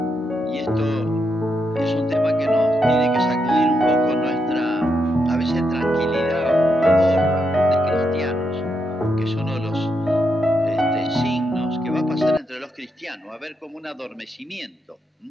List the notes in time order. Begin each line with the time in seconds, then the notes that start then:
Already playing: B2 F#3 A#3 D#4 F#4 D#5 F#5
0.30 C#5
0.67 A2
1.04 E3
1.41 A3
1.76 C#4 C#5
2.12 D#5
2.47 A3 E5
2.82 B2 B4 D#5 F#5
3.16 F#3 A#5
3.49 D#4 G#5
3.81 F#4 B4 D#5 F#5
4.48 D#4
4.81 E2
5.15 B2
5.48 E3
5.81 G#3 B4
6.14 C#5
6.42 E5
6.49 E3 D#5
6.82 F#2 A#4 C#5 E5
7.17 F#5
7.22 C#3
7.54 F#3 D#5
7.89 A#3 F#4 A#4 C#5
8.64 F#3
9.01 A2
9.36 E3
9.72 C#4
10.07 E4 D#5
10.43 E5
10.78 C#4 F#5
11.15 B2
11.52 F#3
11.88 D#3
12.21 F#4 D#5